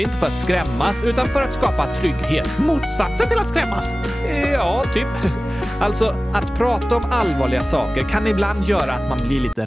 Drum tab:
CC |x---------------|----------------|----------------|
HH |x-xxx-x-x-x-x-x-|x-xxx-x-x-x-x-x-|x-xxx-x-x-x-x-x-|
SD |----o-------o---|----o-------o---|----o-------o---|
BD |o-----o-o-------|o-----o-o-o-----|o-----o-o-------|